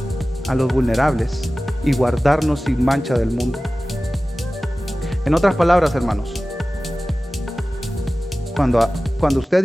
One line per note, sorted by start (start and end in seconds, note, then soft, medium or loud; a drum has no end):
0.00 1.15 F3 medium
0.00 5.09 A#3 medium
0.00 1.15 G4 medium
0.10 0.41 G1 medium
0.10 0.19 A#4 loud
0.10 shaker soft
0.21 kick loud
0.21 low conga loud
0.21 shaker medium
0.35 shaker soft
0.45 0.55 G1 loud
0.45 0.58 F5 medium
0.45 mid tom medium
0.45 open hi-hat medium
0.45 shaker medium
0.59 0.65 D5 medium
0.59 shaker soft
0.70 kick loud
0.70 cross-stick loud
0.70 shaker medium
0.83 1.14 G1 loud
0.83 high conga medium
0.83 shaker soft
0.94 open hi-hat medium
0.94 high conga medium
0.94 shaker loud
1.08 1.18 F5 medium
1.08 low conga loud
1.08 shaker soft
1.18 3.14 C3 medium
1.18 3.14 D#4 medium
1.18 1.31 G4 loud
1.18 kick loud
1.18 high conga medium
1.18 shaker medium
1.33 1.43 G4 medium
1.33 kick medium
1.33 shaker soft
1.43 1.54 C2 loud
1.43 1.56 F5 medium
1.43 open hi-hat medium
1.43 low conga medium
1.43 shaker loud
1.57 1.67 A#4 loud
1.57 cross-stick medium
1.57 mid tom medium
1.57 shaker soft
1.68 kick loud
1.68 cross-stick loud
1.68 high conga medium
1.68 shaker medium
1.81 1.99 G1 loud
1.81 shaker soft
1.93 2.05 F5 medium
1.93 mid tom medium
1.93 open hi-hat medium
1.93 high conga loud
1.93 shaker loud
2.06 2.37 C2 medium
2.06 2.12 D5 medium
2.06 shaker soft
2.17 kick loud
2.17 high conga medium
2.17 shaker medium
2.31 shaker soft
2.42 2.52 C2 medium
2.42 open hi-hat medium
2.42 high conga loud
2.42 shaker medium
2.55 2.61 F4 medium
2.55 shaker soft
2.66 2.79 A#4 medium
2.66 kick loud
2.66 cross-stick loud
2.66 shaker medium
2.80 2.88 A#1 medium
2.80 2.90 F4 medium
2.80 high conga loud
2.80 shaker soft
2.91 2.98 A#4 medium
2.91 open hi-hat medium
2.91 low conga medium
2.91 shaker loud
3.05 3.15 G4 loud
3.05 shaker soft
3.16 9.02 F3 medium
3.16 3.28 G4 loud
3.16 9.02 G4 medium
3.16 kick loud
3.16 high conga medium
3.16 shaker soft
3.29 3.40 G4 medium
3.29 shaker soft
3.40 3.50 G1 loud
3.40 3.53 F5 medium
3.40 open hi-hat medium
3.40 shaker medium
3.54 3.64 A#4 loud
3.54 3.74 F5 medium
3.54 cross-stick medium
3.54 shaker soft
3.65 kick loud
3.65 cross-stick loud
3.65 high conga medium
3.65 shaker medium
3.78 3.96 D1 loud
3.78 shaker soft
3.89 4.10 D5 medium
3.89 4.02 F5 medium
3.89 mid tom loud
3.89 open hi-hat medium
3.89 high conga loud
3.89 shaker loud
4.03 4.34 G1 medium
4.03 4.09 D5 medium
4.03 shaker soft
4.14 kick loud
4.14 low conga medium
4.14 shaker medium
4.28 shaker soft
4.38 4.49 G1 loud
4.38 4.49 C5 medium
4.38 mid tom medium
4.38 open hi-hat medium
4.38 shaker medium
4.52 4.59 D5 medium
4.52 4.62 F5 medium
4.52 shaker soft
4.63 4.76 G4 loud
4.63 4.72 D5 medium
4.63 kick loud
4.63 cross-stick loud
4.63 shaker medium
4.77 5.08 G1 loud
4.77 4.87 G4 medium
4.77 high conga medium
4.77 shaker soft
4.88 5.00 F5 medium
4.88 open hi-hat medium
4.88 high conga medium
4.88 shaker medium
5.01 5.11 A#4 loud
5.01 low conga medium
5.01 shaker soft
5.12 7.07 C4 medium
5.12 kick loud
5.12 shaker soft
5.26 kick medium
5.26 shaker soft
5.37 5.47 D#1 loud
5.37 5.49 F5 medium
5.37 open hi-hat medium
5.37 low conga medium
5.37 shaker medium
5.51 5.56 D5 medium
5.51 cross-stick medium
5.51 mid tom medium
5.51 shaker soft
5.62 kick loud
5.62 cross-stick loud
5.62 high conga medium
5.62 shaker medium
5.75 5.93 A#1 loud
5.75 shaker soft
5.86 5.95 F5 medium
5.86 mid tom loud
5.86 open hi-hat medium
5.86 high conga loud
5.86 shaker loud
6.00 6.31 D#1 medium
6.00 6.07 F5 medium
6.00 6.10 F5 medium
6.00 shaker soft
6.11 6.23 G4 loud
6.11 kick loud
6.11 high conga medium
6.11 shaker medium
6.25 6.35 G4 medium
6.25 shaker soft
6.35 6.45 D#1 loud
6.35 7.05 D5 loud
6.35 6.48 F5 medium
6.35 open hi-hat medium
6.35 high conga medium
6.35 shaker medium
6.49 6.59 A#4 loud
6.49 shaker soft
6.60 kick loud
6.60 cross-stick loud
6.60 shaker medium
6.73 7.04 D#1 loud
6.73 high conga medium
6.73 shaker soft
6.85 6.97 F5 medium
6.85 open hi-hat medium
6.85 low conga medium
6.85 shaker medium
6.98 7.04 D5 medium
6.98 shaker soft
7.09 9.04 A#3 medium
7.09 kick loud
7.09 high conga medium
7.09 shaker soft
7.23 shaker soft
7.33 7.44 G1 loud
7.33 open hi-hat medium
7.33 shaker medium
7.47 7.57 F5 medium
7.47 cross-stick medium
7.47 shaker soft
7.58 7.71 G4 loud
7.58 kick loud
7.58 cross-stick loud
7.58 high conga medium
7.58 shaker medium
7.72 7.89 D1 loud
7.72 7.82 G4 medium
7.72 shaker soft
7.83 7.95 F5 medium
7.83 mid tom loud
7.83 open hi-hat medium
7.83 high conga loud
7.83 shaker loud
7.97 8.27 G1 medium
7.97 8.06 A#4 medium
7.97 shaker soft
8.07 kick loud
8.07 low conga medium
8.07 shaker medium
8.22 shaker soft
8.32 8.42 G1 loud
8.32 8.44 F5 medium
8.32 mid tom loud
8.32 open hi-hat medium
8.32 shaker medium
8.46 8.52 D5 medium
8.46 shaker soft
8.56 kick loud
8.56 cross-stick loud
8.56 shaker medium
8.70 9.01 G1 loud
8.70 high conga medium
8.70 shaker soft
8.81 open hi-hat medium
8.81 high conga medium
8.81 shaker medium
8.94 9.05 F5 medium
8.94 low conga loud
8.94 shaker soft
9.06 9.44 C3 medium
9.06 9.44 A#3 medium
9.06 9.44 D#4 medium
9.06 9.18 G4 loud
9.06 kick loud
9.06 high conga medium
9.06 shaker medium
9.19 9.30 G4 medium
9.19 kick medium
9.19 shaker soft
9.30 9.40 C2 loud
9.30 9.43 F5 medium
9.30 open hi-hat loud
9.30 low conga medium
9.30 shaker medium